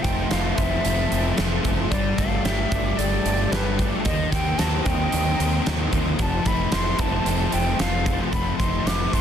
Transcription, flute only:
0.03 0.31 G5 medium
0.30 0.57 F5 medium
0.56 1.64 E5 medium
1.90 2.19 D5 loud
2.18 2.46 F5 medium
2.44 2.99 E5 medium
2.98 3.53 D5 medium
3.52 3.92 B4 medium
4.05 4.30 D#5 loud
4.33 4.60 G5 loud
4.59 4.87 A5 loud
4.85 5.93 G5 medium
6.21 6.49 A5 loud
6.47 6.75 B5 medium
6.73 7.01 C6 loud
7.00 7.54 A5 medium
7.53 7.82 G5 medium
7.80 8.20 F5 medium
8.33 8.58 B5 loud
8.58 8.88 C6 loud
8.87 9.15 D6 loud
9.14 9.21 C6 loud

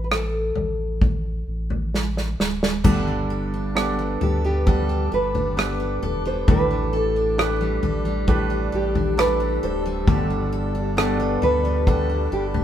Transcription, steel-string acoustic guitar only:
2.84 4.66 G3 medium
2.84 3.30 A4 medium
3.08 3.53 D4 soft
3.30 3.76 A4 medium
3.54 4.89 D4 soft
3.76 4.21 A4 medium
3.99 4.43 B3 medium
4.21 4.67 A4 medium
4.45 5.79 B3 soft
4.67 6.96 G3 medium
4.67 5.11 A4 medium
4.89 5.34 D4 soft
5.12 5.57 A4 medium
5.35 6.70 D4 soft
5.57 6.02 A4 medium
5.80 6.24 B3 medium
6.03 6.48 A4 medium
6.25 6.57 B3 medium
6.48 8.26 A2 medium
6.48 6.93 A4 medium
6.71 7.16 D4 soft
6.93 7.38 A4 medium
7.16 8.50 D4 medium
7.38 7.82 A4 medium
7.61 8.05 G3 medium
7.83 8.28 A4 medium
8.05 9.40 G3 soft
8.28 10.17 A2 medium
8.28 8.72 A4 medium
8.50 8.95 D4 medium
8.72 9.17 A4 medium
8.95 10.30 D4 soft
9.17 9.63 A4 medium
9.40 9.85 G3 soft
9.63 10.08 A4 medium
9.86 10.08 G3 medium
10.08 11.87 G3 medium
10.08 10.52 A4 medium
10.30 10.74 D4 soft
10.53 10.96 A4 medium
10.75 12.09 D4 medium
10.97 11.42 A4 medium
11.20 11.64 B3 medium
11.42 11.88 A4 medium
11.65 12.64 B3 soft
11.87 12.64 G3 medium
11.87 12.32 A4 medium
12.10 12.54 D4 soft
12.32 12.64 A4 medium
12.54 12.64 D4 medium

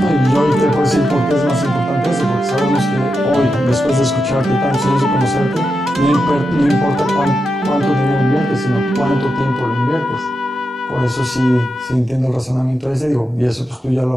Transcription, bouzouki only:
0.00 0.25 G4 medium
0.25 0.34 A4 medium
0.35 0.51 B4 medium
0.52 0.72 A4 medium
0.73 0.90 G4 medium
0.91 1.09 E4 medium
1.10 1.29 F4 medium
1.31 1.47 D4 medium
1.50 1.64 E4 medium
1.65 2.04 F4 medium
2.04 2.19 G4 medium
2.20 2.48 F4 medium
2.49 2.58 G4 medium
2.58 2.75 A4 loud
2.75 3.12 G4 medium
3.14 3.31 D4 medium
3.34 3.55 E4 medium
3.53 3.70 C4 medium
3.72 3.88 D4 medium
3.89 4.44 E4 medium
4.44 4.74 G4 medium
4.74 4.82 A4 loud
4.82 4.99 B4 medium
4.99 5.19 A4 medium
5.21 5.38 G4 medium
5.56 5.84 A4 medium
5.87 5.95 B4 loud
5.95 6.12 C5 loud
6.14 6.33 B4 medium
6.70 6.97 G4 medium
6.99 7.07 A4 medium
7.09 7.24 B4 loud
7.27 7.45 A4 medium
7.46 7.62 G4 medium
7.65 7.82 A4 medium
7.83 8.72 G4 medium
8.95 12.64 B4 medium

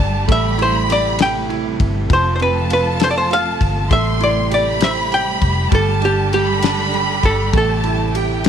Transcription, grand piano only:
0.00 0.30 G3 medium
0.00 0.30 D4 medium
0.00 0.25 G4 medium
0.28 1.17 A3 medium
0.58 1.48 E4 medium
0.88 2.06 G4 medium
1.19 2.07 A3 medium
1.49 2.08 E4 medium
2.10 3.87 F3 medium
2.41 3.58 C4 medium
2.71 3.29 F4 medium
3.00 3.88 A4 medium
3.31 3.89 F4 medium
3.91 5.68 A3 medium
4.21 5.38 E4 medium
4.51 5.10 G4 medium
4.81 5.69 C5 medium
5.12 5.70 G4 medium
5.71 6.32 G3 medium
6.02 6.62 D4 medium
6.34 6.92 G3 medium
6.63 7.51 D4 medium
6.93 7.52 G3 medium
7.53 8.43 A3 medium
7.84 8.48 E4 medium
8.15 8.48 G4 medium
8.45 8.48 A3 medium

